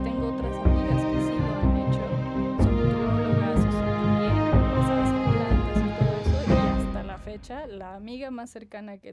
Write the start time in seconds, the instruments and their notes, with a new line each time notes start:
Already playing: trombone section D#3 G3, viola section C4, french horn section C4, violin section D#4 C5, trumpet C5
0.17 double bass section C2, cello section C3
0.41 double bass section C2, cello section C3, french horn section G4, viola section G4, violin section G5
0.65 double bass section C2, cello section C3, french horn section D#4, viola section D#4, violin section G4 D#5, taiko
0.90 double bass section C2, cello section C3, taiko mid
1.14 double bass section C2, cello section C3, violin section F4
1.39 double bass section C2, cello section C3, french horn section D4, viola section D4, violin section D5, taiko mid
1.62 double bass section C2, cello section C3, viola section C4, french horn section C4, violin section D#4 C5, taiko
1.86 double bass section C2, cello section C3, taiko mid
2.11 double bass section C2, cello section C3, taiko mid
2.35 double bass section C2, cello section C3
2.58 double bass section G#1, cello section G#2, trombone section D#3 G#3, viola section A#3, french horn section A#3, violin section F4 A#4, trumpet D#5, taiko
2.83 double bass section G#1, cello section G#2, taiko mid
3.07 double bass section G#1, cello section G#2, violin section D#4
3.31 double bass section G#1, cello section G#2, taiko mid
3.56 double bass section G#1, cello section G#2, viola section G#3, french horn section G#3, violin section F4 G#4, taiko
3.80 double bass section G#1, cello section G#2, taiko mid
4.04 double bass section G#1, cello section G#2, taiko mid
4.27 double bass section G#1, cello section G#2, viola section D#4, french horn section D#4, violin section D#5
4.53 double bass section G#1, cello section G#2, viola section C4, french horn section C4, violin section D#4 C5, taiko, cymbal swell
4.77 double bass section G#1, cello section G#2, taiko mid
5.01 double bass section G#1, cello section G#2, violin section G#4
5.26 double bass section G#1, cello section G#2, viola section A#3, french horn section A#3, violin section A#4, taiko mid
5.50 double bass section G#1, cello section G#2, french horn section G#3, viola section G#3, violin section F4 G#4, taiko
5.75 double bass section G#1, cello section G#2, taiko high
6.00 double bass section G#1, cello section G#2, violin section D#4, taiko mid
6.25 double bass section G#1, cello section G#2, taiko low
6.49 double bass section C2, cello section C3, trombone section D#3 G3, viola section C4, french horn section C4, violin section D#4 C5, trumpet D#5, taiko, impact